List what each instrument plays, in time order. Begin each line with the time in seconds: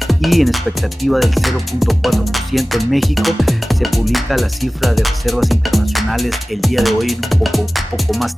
0.01 cross-stick, closed hi-hat, shaker
0.09 808-style bass E2, kick, closed hi-hat, shaker
0.24 cross-stick
0.32 808-style bass E2, open hi-hat, shaker
0.47 shaker
0.55 clap, closed hi-hat, shaker
0.77 kick, open hi-hat, shaker
0.92 closed hi-hat, shaker
1.00 closed hi-hat, shaker
1.22 kick, cross-stick, open hi-hat, shaker
1.37 808-style bass E2, closed hi-hat, shaker
1.45 clap, shaker
1.59 closed hi-hat
1.67 open hi-hat, shaker
1.82 808-style bass B1, closed hi-hat, shaker
1.90 kick, closed hi-hat, shaker
2.04 cross-stick
2.12 808-style bass A1, open hi-hat, high conga, shaker
2.27 shaker
2.35 clap, closed hi-hat, shaker
2.58 open hi-hat, shaker
2.72 clap, closed hi-hat, shaker
2.80 closed hi-hat, shaker
3.03 808-style bass A1, kick, open hi-hat, shaker
3.17 cross-stick, closed hi-hat, high conga, shaker
3.25 clap, shaker
3.39 808-style bass C#2, closed hi-hat
3.48 808-style bass A2, open hi-hat, shaker
3.62 cross-stick, closed hi-hat, shaker
3.70 808-style bass F#1, kick, closed hi-hat, shaker
3.85 cross-stick
3.93 808-style bass F#1, open hi-hat, shaker
4.07 shaker
4.16 clap, closed hi-hat, shaker
4.38 kick, open hi-hat, shaker
4.53 closed hi-hat, shaker
4.61 closed hi-hat, shaker
4.83 kick, cross-stick, open hi-hat, shaker
4.97 808-style bass F#1, closed hi-hat, shaker
5.06 clap, shaker
5.20 closed hi-hat
5.28 open hi-hat, shaker
5.43 808-style bass C#2, closed hi-hat, shaker
5.51 kick, closed hi-hat, shaker
5.65 cross-stick
5.73 808-style bass C#2, open hi-hat, high conga, shaker
5.88 shaker
5.96 clap, closed hi-hat, shaker
6.19 open hi-hat, shaker
6.33 clap, closed hi-hat, shaker
6.41 closed hi-hat, shaker
6.64 808-style bass C#2, kick, open hi-hat, shaker
6.78 cross-stick, closed hi-hat, high conga, shaker
6.86 clap, shaker
7.01 closed hi-hat
7.09 open hi-hat, shaker
7.23 cross-stick, closed hi-hat, shaker
7.31 808-style bass E2, kick, closed hi-hat, shaker
7.46 cross-stick
7.54 808-style bass E2, open hi-hat, shaker
7.68 shaker
7.77 clap, closed hi-hat, shaker
7.99 kick, open hi-hat, shaker
8.13 closed hi-hat, shaker
8.22 closed hi-hat, shaker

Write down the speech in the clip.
y en expectativa del 0.4% en México. Se publica la cifra de reservas internacionales el día de hoy en un poco poco, poco más